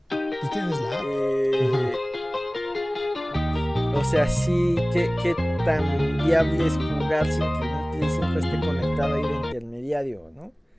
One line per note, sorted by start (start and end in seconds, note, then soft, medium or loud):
0.12 0.32 D#4 medium
0.12 0.31 G4 medium
0.32 0.51 G4 soft
0.32 0.52 A#4 medium
0.52 0.72 D#4 soft
0.52 0.71 G4 medium
0.72 0.93 G4 soft
0.72 0.92 A#4 medium
0.92 1.50 C5 medium
0.92 1.49 D#5 medium
1.53 1.72 G#4 soft
1.53 1.73 C5 medium
1.73 1.94 F4 medium
1.73 1.93 G#4 medium
1.94 2.12 G#4 medium
1.94 2.14 C5 medium
2.14 2.34 F4 soft
2.14 2.34 G#4 medium
2.34 2.54 G#4 soft
2.34 2.54 C5 medium
2.55 2.75 F4 medium
2.55 2.75 A#4 medium
2.75 2.95 F4 medium
2.75 2.94 G#4 medium
2.95 3.14 F4 medium
2.95 3.15 G#4 medium
3.15 3.35 D4 medium
3.15 3.34 F4 medium
3.34 3.70 D#2 medium
3.34 3.56 D#4 medium
3.34 3.55 G4 medium
3.55 3.75 G4 medium
3.55 3.76 A#4 medium
3.75 3.93 A#1 medium
3.75 3.96 D#4 soft
3.75 3.96 G4 medium
3.96 4.13 C2 medium
3.96 4.16 G4 soft
3.96 4.16 A#4 medium
4.16 4.33 A#1 medium
4.16 4.74 C5 medium
4.16 4.73 D#5 medium
4.37 4.71 C2 medium
4.77 5.29 A#1 medium
4.77 4.98 G#4 soft
4.77 4.97 C5 medium
4.97 5.18 F4 medium
4.97 5.17 A#4 medium
5.17 5.38 A#4 soft
5.17 5.38 D5 medium
5.38 5.55 F2 medium
5.38 5.59 G#4 soft
5.38 5.58 C5 medium
5.58 5.76 A#1 medium
5.58 5.79 G4 soft
5.58 5.79 A#4 medium
5.78 5.95 F2 medium
5.78 5.99 F4 medium
5.78 5.98 G#4 medium
5.99 6.33 D2 medium
5.99 6.18 F4 medium
5.99 6.19 G#4 medium
6.19 6.40 D4 medium
6.19 6.39 F4 medium
6.39 6.57 D2 medium
6.39 6.58 D#4 medium
6.39 6.60 G4 medium
6.60 6.85 D#2 medium
6.60 6.80 C4 medium
6.60 6.80 D#4 medium
6.80 7.01 D#4 soft
6.80 7.00 G4 medium
6.90 7.07 D2 medium
7.00 7.20 G4 medium
7.00 7.20 A#4 medium
7.20 7.98 D#2 medium
7.20 7.41 G#4 soft
7.20 7.40 C5 medium
7.41 7.61 C5 medium
7.41 7.61 D#5 medium
7.62 8.00 G4 medium
7.62 7.99 A#4 medium
8.02 8.19 D#2 medium
8.02 8.22 G#4 medium
8.02 8.22 C5 medium
8.22 8.48 F2 medium
8.22 8.43 C4 medium
8.22 8.42 F4 medium
8.43 8.62 F4 medium
8.43 8.62 G#4 medium
8.52 8.61 D#2 medium
8.62 8.80 F2 medium
8.62 8.83 F4 medium
8.62 8.82 A#4 medium
8.82 9.53 D#2 medium
8.82 9.03 G#4 soft
8.82 9.03 C5 medium
9.03 9.22 C5 medium
9.03 9.23 D#5 medium
9.23 9.43 G#4 medium
9.23 9.43 C5 medium
9.44 9.53 F4 medium
9.44 9.53 A#4 medium